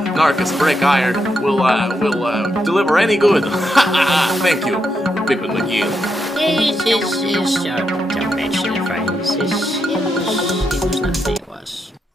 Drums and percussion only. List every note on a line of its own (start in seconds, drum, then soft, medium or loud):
0.17 high woodblock soft
0.38 high woodblock soft
0.60 high woodblock medium
0.93 high woodblock soft
1.14 high woodblock soft
1.36 high woodblock medium
1.69 high woodblock soft
1.91 high woodblock soft
2.12 high woodblock medium
2.45 high woodblock soft
2.67 high woodblock soft
2.88 high woodblock medium
3.21 high woodblock soft
3.43 high woodblock soft
3.54 high woodblock soft
3.75 high woodblock medium
4.08 high woodblock soft
4.30 high woodblock soft
4.51 high woodblock medium
4.84 high woodblock soft
5.06 high woodblock soft
5.27 high woodblock medium
5.60 high woodblock soft
5.82 high woodblock soft
6.04 high woodblock medium
6.36 high woodblock soft
6.58 high woodblock soft
6.80 high woodblock medium
7.12 high woodblock soft
7.34 high woodblock soft
7.56 high woodblock medium
7.88 high woodblock soft
8.10 high woodblock soft
8.32 high woodblock medium
8.64 high woodblock soft
8.86 high woodblock soft
9.08 high woodblock medium
9.40 high woodblock soft
9.62 high woodblock soft
9.84 high woodblock medium
10.17 high woodblock soft
10.38 high woodblock soft
10.49 closed hi-hat medium
10.49 high woodblock soft
10.71 open hi-hat loud
10.71 high woodblock medium
10.82 closed hi-hat medium
10.93 closed hi-hat medium
11.04 high woodblock soft
11.14 open hi-hat medium
11.25 closed hi-hat medium
11.25 high woodblock soft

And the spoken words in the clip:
Narcus Break Iron will uh, will uh, deliver any good. Thank you, Pippin McGee. It's, it's, it's, uh, don't mention it, friend. It's, it's, it was, it was nothing, it was.